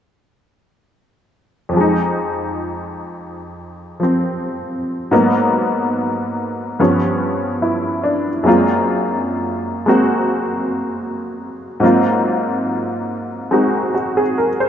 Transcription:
1.69 F2
1.73 F3 G#3
1.81 D#4
4.00 F3 C4
5.11 G#2 F#3 A#3 B3
6.79 G2 F3 B3 C#4
7.62 E4
8.04 D4
8.43 F#2 F#3 G#3 A#3
8.48 C4 F4
9.86 G#3 A#3 C4 F#4
11.80 G#2 F#3 A#3
11.84 C4 F4
13.51 G#3 C4 D#4 F#4
13.95 F#4
14.17 G#4
14.38 A#4
14.60 C5

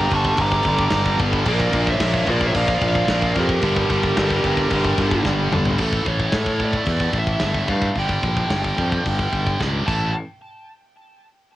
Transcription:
Already playing: G2 D3 G3 A#5
0.11 G1 G2 D3 G3 C#6, kick, crash
0.16 A5
0.25 kick
0.37 G1 G2 D3 G3 A#5, kick, crash
0.42 D6
0.52 kick
0.63 G1, kick, crash
0.67 G2 D3 G3
0.79 kick
0.90 G1 G2 D3 G3, kick, snare, crash
1.06 kick
1.19 G1 G2 D3 G3, kick, crash
1.33 kick
1.45 A#1 A#2 F3 A#3 A#4 D5, kick, crash
1.49 A#3
1.60 kick
1.73 A#1 A#2 F3 A#3, kick, crash
1.87 E5, kick
1.93 C#5
2.00 A#1 A#2 F3 A#3, kick, snare, crash
2.14 kick
2.26 A#1 A#2 F3 A#3, kick, crash
2.31 A#4 D5
2.41 kick
2.48 C#5 E5
2.55 A#1 A#2 F3 A#3 D5 F5, kick, crash
2.68 kick
2.81 A#1 A#2 F3 A#3, kick, crash
2.95 kick
3.08 A#1 A#2 F3 A#3, kick, snare, crash
3.22 kick
3.36 F2 A#2 F3 A#3 A#4, kick, crash
3.40 G4
3.49 kick
3.62 G1 G2 D3 G3, kick, crash
3.66 G3
3.77 kick
3.90 G1 G2 D3 G3, kick, crash
4.03 kick
4.17 G1 G2 D3 G3, kick, snare, crash
4.30 kick
4.44 G1 G2 D3 G3, kick, crash
4.57 kick
4.70 G1 G2 D3 G3, kick, crash
4.85 kick
4.98 G1 G2 D3 G3, kick, crash
5.11 kick
5.25 G1 G2 D3 G3, kick, snare
5.51 G1 G2 D3 G3 A4, mid tom
5.65 floor tom
5.78 A1 A2 E3 A3, kick, crash
5.82 A3
5.93 kick
6.06 A1 C#5, kick
6.20 kick
6.32 A2, kick, snare, open hi-hat
6.46 kick
6.59 A2 E3 A3, kick
6.64 D5
6.73 kick
6.86 E2, kick, open hi-hat
7.00 kick
7.13 A1, kick
7.19 E5
7.27 kick
7.40 G1 A2, kick, snare, open hi-hat
7.44 E3 A3
7.55 kick
7.68 G2 A2 E3 A3 F5, kick
7.82 kick
7.95 G1 G2 D3 G3, kick, open hi-hat
7.99 G3 G5
8.09 kick
8.23 A#1, kick
8.37 kick
8.50 G1, kick, snare, open hi-hat
8.64 kick
8.77 F2 D3 G3, kick
8.82 G2
8.92 kick
9.06 G1, kick, open hi-hat
9.19 kick
9.33 G1, kick
9.47 kick
9.60 C#2 G2 D3 G3, kick, snare
9.87 A1 A2 E3 A3 A5, kick, crash

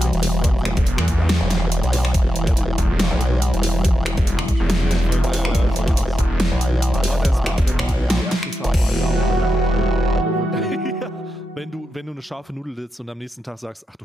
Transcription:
Already playing: B1 E3 G3 F#4
0.02 closed hi-hat
0.13 E1, closed hi-hat
0.23 open hi-hat
0.44 kick, closed hi-hat
0.65 finger snap, closed hi-hat
0.77 E1, kick, closed hi-hat
0.87 closed hi-hat
0.98 E2, finger snap
1.08 kick, closed hi-hat
1.29 snare, closed hi-hat
1.41 E1
1.50 snare, closed hi-hat
1.72 closed hi-hat
1.83 B1, closed hi-hat
1.93 open hi-hat
2.05 finger snap
2.14 E1 E4, kick, closed hi-hat
2.36 closed hi-hat
2.47 kick, closed hi-hat
2.57 closed hi-hat
2.78 E1, kick, closed hi-hat
2.99 snare, closed hi-hat
3.11 B1
3.21 closed hi-hat
3.42 closed hi-hat
3.54 E1, closed hi-hat
3.63 open hi-hat
3.85 kick, closed hi-hat
4.06 finger snap, closed hi-hat
4.17 E1, kick, closed hi-hat
4.27 closed hi-hat
4.39 finger snap
4.48 kick, closed hi-hat
4.60 E1
4.70 snare, closed hi-hat
4.91 snare, closed hi-hat
5.12 closed hi-hat
5.24 E1, closed hi-hat
5.33 open hi-hat
5.45 finger snap, zap
5.55 E1, kick, closed hi-hat
5.76 closed hi-hat
5.88 kick, closed hi-hat
5.97 closed hi-hat
6.18 E1, kick, closed hi-hat
6.40 snare, closed hi-hat
6.51 B1
6.61 closed hi-hat
6.82 closed hi-hat
6.94 E1, closed hi-hat
7.04 open hi-hat
7.25 kick, closed hi-hat
7.46 finger snap, closed hi-hat
7.58 E1, kick, closed hi-hat
7.67 closed hi-hat
7.79 B1, finger snap
7.89 kick, closed hi-hat
8.10 snare, closed hi-hat
8.31 snare, closed hi-hat
8.43 finger snap
8.53 closed hi-hat
8.64 E1, closed hi-hat
8.74 E1 E3 G3 F#4, kick, crash

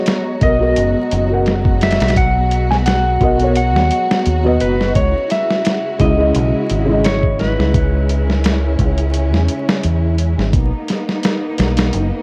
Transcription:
Already playing: B2 F#3 G#3 B3 F#4 A#4 C#5 D#5 A#5
0.06 snare, closed hi-hat
0.41 B1 B2 F#3 A#4 D#5, kick, closed hi-hat
0.60 B2 F#3 A#4 D#5
0.76 F#1, closed hi-hat
1.11 F#1, closed hi-hat
1.28 B2 F#3
1.32 A#4 F#5
1.46 snare, closed hi-hat
1.65 kick
1.81 E5, snare, closed hi-hat
1.91 snare, closed hi-hat
2.00 B1, snare, closed hi-hat
2.08 snare, closed hi-hat
2.16 F#5, kick, closed hi-hat
2.51 closed hi-hat
2.71 G#5, snare
2.86 F#5, snare, closed hi-hat
3.20 B1 B2 F#3 A#4 D#5, kick, closed hi-hat
3.38 B2 F#3, closed hi-hat
3.42 A#4 C#5
3.55 F#5, closed hi-hat
3.75 D#2, snare
3.91 closed hi-hat
4.11 snare
4.25 D#2, closed hi-hat
4.43 B2 F#3 B4 D#5
4.60 F#1 B4, closed hi-hat
4.81 snare
4.95 C#2 C#3 G#3 E4 C#5, kick, closed hi-hat
5.30 E5, snare, closed hi-hat
5.50 snare
5.65 snare, closed hi-hat
5.99 C#2 C#3 G#3 E4 D#5, kick, closed hi-hat
6.18 C#3 G#3 E4 D#5
6.35 B1, closed hi-hat
6.70 G#1, closed hi-hat
6.86 C#3 G#3
6.90 E4 D#5
7.04 C#5, snare, closed hi-hat
7.23 kick
7.39 B4, snare, closed hi-hat
7.59 C#2, snare
7.74 C#4, kick, closed hi-hat
8.09 closed hi-hat
8.28 A#4, snare
8.44 snare, closed hi-hat
8.79 C#2, kick, closed hi-hat
8.98 closed hi-hat
9.14 closed hi-hat
9.33 E2, snare
9.48 closed hi-hat
9.69 snare
9.83 E2, closed hi-hat
10.18 closed hi-hat
10.38 G#1, snare
10.53 B1 A#3 B3 D#4, kick, closed hi-hat
10.88 snare, closed hi-hat
11.09 snare
11.23 snare, closed hi-hat
11.58 B1, snare, closed hi-hat
11.77 snare, closed hi-hat
11.93 F#1, closed hi-hat

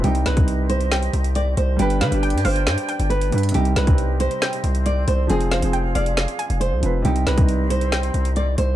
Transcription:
Already playing: C4
0.01 C2 C3 G3 G4 D#5, closed hi-hat
0.07 D#4
0.15 closed hi-hat
0.26 C2 B4, snare, closed hi-hat
0.34 C3 G3, kick, closed hi-hat
0.39 D#4
0.48 closed hi-hat
0.70 C5, closed hi-hat
0.81 closed hi-hat
0.92 G5, snare, closed hi-hat
1.03 closed hi-hat
1.13 C2, closed hi-hat
1.24 closed hi-hat
1.35 D5, closed hi-hat
1.57 C2 C5, closed hi-hat
1.76 G1 G3 D4 G4 D5 G5, closed hi-hat
1.82 B4
1.90 closed hi-hat
2.01 D3 B4 F5, snare, closed hi-hat
2.09 G1 G3 D4, closed hi-hat
2.15 G4
2.23 G5, closed hi-hat
2.30 G2, closed hi-hat
2.38 closed hi-hat
2.45 G1 C5 F5, open hi-hat
2.56 closed hi-hat
2.67 G2, snare, closed hi-hat
2.78 closed hi-hat
2.89 G5, closed hi-hat
3.00 G1, closed hi-hat
3.10 B4, closed hi-hat
3.21 closed hi-hat
3.30 G2 G3 D4, closed hi-hat
3.35 B4, closed hi-hat
3.43 closed hi-hat
3.49 C3, closed hi-hat
3.54 C2 G3 C4 D#4 G4 D#5, closed hi-hat
3.65 closed hi-hat
3.76 C2 B4, snare, closed hi-hat
3.85 C3 G3, kick, closed hi-hat
3.90 C4
3.98 closed hi-hat
4.20 C5, closed hi-hat
4.31 closed hi-hat
4.42 G5, snare, closed hi-hat
4.53 closed hi-hat
4.64 C2, closed hi-hat
4.75 closed hi-hat
4.86 D5, closed hi-hat
5.08 C2 C5, closed hi-hat
5.27 F1 F3 C4 G#4 F5, closed hi-hat
5.32 G#4
5.41 closed hi-hat
5.51 C5 F5, snare, closed hi-hat
5.60 F1 F3 C4, closed hi-hat
5.65 G#4
5.73 G5, closed hi-hat
5.95 F1 D5 F5, closed hi-hat
6.06 closed hi-hat
6.17 snare, closed hi-hat
6.28 closed hi-hat
6.39 G#5, closed hi-hat
6.50 F1, closed hi-hat
6.61 C5, closed hi-hat
6.72 C2
6.80 F1 F3 C4, closed hi-hat
6.85 B4
7.02 C2 C3 G3 C4 G4 D#5, closed hi-hat
7.07 D#4
7.16 closed hi-hat
7.26 C2 B4, snare, closed hi-hat
7.35 C3 G3, kick, closed hi-hat
7.40 D#4
7.49 closed hi-hat
7.70 C5, closed hi-hat
7.81 closed hi-hat
7.92 G5, snare, closed hi-hat
8.03 closed hi-hat
8.14 C2, closed hi-hat
8.25 closed hi-hat
8.36 D5, closed hi-hat
8.58 C2 C5, closed hi-hat

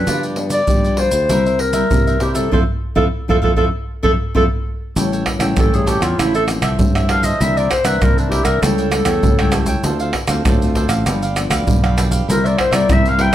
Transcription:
Already playing: F3 B3 D4 B4
0.07 G2 F4 G4 B4 D5, pandeiro, maracas, surdo
0.23 G4 B4 D5, pandeiro, maracas
0.36 F3 B3 D4, muted cavaquinho stroke, pandeiro
0.50 G4 B4 D5, pandeiro, maracas
0.68 D3 F3 G3 B3 D4, pandeiro, maracas, surdo
0.84 G4 B4 D5, pandeiro, maracas
0.97 F4 G4 B4 C5 D5, pandeiro
1.11 D2, pandeiro, maracas
1.29 C2 C3 G3 A#3 E4 A#4 C5 E5, pandeiro, maracas, surdo
1.46 A#4 C5 E5, pandeiro, maracas
1.59 A#4, muted cavaquinho stroke, pandeiro
1.73 G3 A#3 E4 A#4 C5 E5, pandeiro, maracas
1.91 G2 C3 G3 A#3 E4, pandeiro, maracas, surdo
2.07 A#4 C5 E5, pandeiro, maracas
2.20 C3 G3 A#3 E4 G4 A#4 C5 E5, pandeiro
2.34 C4 E4 A4 A#4 C5 E5, pandeiro, maracas
2.51 F2 C4 E4 F4 A4 C5 E5 F5, surdo
2.95 F2 C4 E4 F4 A4 C5 E5 F5, surdo
3.28 F2 C4 E4 F4 A4 C5 E5 F5, surdo
3.42 F2 C4 E4 F4 A4 C5 E5 F5, surdo
3.56 F2 C4 E4 F4 A4 C5 E5 F5, surdo
4.03 F2 C4 E4 F4 A4 C5 E5 F5, surdo
4.34 F2 C4 E4 F4 A4 C5 E5 F5, surdo
4.96 A1 A2 G3 C#4 E4 G4 A4 C#5 G5, pandeiro, maracas, surdo
5.12 A4 C#5 G5, pandeiro, maracas
5.26 muted cavaquinho stroke, pandeiro, tamborim, surdo
5.39 A1 G3 C#4 E4 A4 C#5 G5, pandeiro, tamborim, maracas
5.57 A1 E3 G4 A4 C#5 G5, pandeiro, tamborim, maracas, surdo
5.73 G3 C#4 E4 G#4, pandeiro, maracas
5.86 G4 A4 C#5 G5, pandeiro, maracas, surdo
6.00 E2 F4 A4 C#5 G5, pandeiro, tamborim, maracas, surdo
6.18 A1 A2 F3 C4 E4 F4 A4 C5 E5, pandeiro, tamborim, maracas, surdo
6.35 A4 C5 E5, pandeiro, maracas
6.48 F3 C4 E4, muted cavaquinho stroke, pandeiro, tamborim, maracas
6.62 C2 A4 C5 E5, pandeiro, tamborim, maracas, surdo
6.79 G2 A2, pandeiro, maracas, surdo
6.95 F3 C4 E4 A4 C5 E5, pandeiro, tamborim, maracas
7.09 F4 A4 C5 E5 F5, pandeiro, tamborim
7.23 A4 C5 D#5 E5, pandeiro, maracas, surdo
7.41 C2 C3 E3 A#3 D4 E4 A#4 C5 E5, pandeiro, maracas, surdo
7.57 A#4 C5 D5 E5, pandeiro, maracas
7.71 C5, muted cavaquinho stroke, pandeiro, tamborim, maracas, surdo
7.84 C2 E3 A#3 D4 A#4 B4 C5 E5, pandeiro, tamborim, maracas
8.02 C2 G2 E4 A#4 C5 E5, pandeiro, tamborim, maracas, surdo
8.18 E3 A#3 D4, pandeiro, maracas
8.30 E4 G4 A#4 C5 E5, pandeiro, surdo
8.44 C2 A#4 C5 E5, pandeiro, tamborim, maracas, surdo
8.62 C#2 C#3 G3 A3 E4 G4 A4 C#5 G5, pandeiro, tamborim, maracas, surdo
8.78 A4 C#5 G5, pandeiro, maracas
8.92 G3 A3 E4, muted cavaquinho stroke, pandeiro, tamborim, maracas
9.05 E2 A4 C#5 G5, pandeiro, tamborim, maracas, surdo
9.23 C#2 C#3, pandeiro, maracas, surdo
9.39 G3 A3 A4 C#5 G5, pandeiro, tamborim, maracas
9.43 E4
9.52 G4 A4 C#5 G5, pandeiro, tamborim, maracas
9.66 A4 C#5 G5, pandeiro, maracas, surdo
9.84 D2 D3 A3 C4 D4 F4 A4 C5 F5, pandeiro, maracas, surdo
10.00 A4 C5 F5, pandeiro, maracas
10.13 muted cavaquinho stroke, pandeiro, tamborim, surdo
10.28 D2 A3 C4 F4 A4 C5 F5, pandeiro, tamborim, maracas
10.45 D2 A2 D4 A4 C5 F5, pandeiro, tamborim, maracas, surdo
10.62 A3 C4 F4, pandeiro, maracas
10.75 D4 A4 C5 F5, pandeiro, surdo
10.89 A1 A4 C5 F5, pandeiro, tamborim, maracas, surdo
11.06 G1 G2 F3 B3 D4 G4 B4 F5, pandeiro, tamborim, maracas, surdo
11.22 G4 B4 F5, pandeiro, maracas
11.36 F3 B3 D4, muted cavaquinho stroke, pandeiro, tamborim, maracas
11.50 D2 G4 B4 F5, pandeiro, tamborim, maracas, surdo
11.67 B1 D3, pandeiro, maracas, surdo
11.84 F3 B3 D4 G4 B4 F5, pandeiro, tamborim, maracas
11.97 D4 G4 B4 F5, pandeiro, tamborim, maracas
12.11 G4 B4 F5, pandeiro, maracas, surdo
12.28 C2 C3 G3 A#3 E4 A#4 C5 E5, pandeiro, maracas, surdo
12.44 A#4 C5 D5 E5, pandeiro, maracas
12.58 C5, muted cavaquinho stroke, pandeiro, tamborim, surdo
12.71 C2 G3 A#3 E4 A#4 C5 D5 E5, pandeiro, tamborim, maracas
12.89 C2 G2 E4 A#4 C5 E5, pandeiro, tamborim, maracas, surdo
13.06 G3 A#3 E4 F5, pandeiro, maracas
13.19 E4 A#4 C5 E5 G5, pandeiro

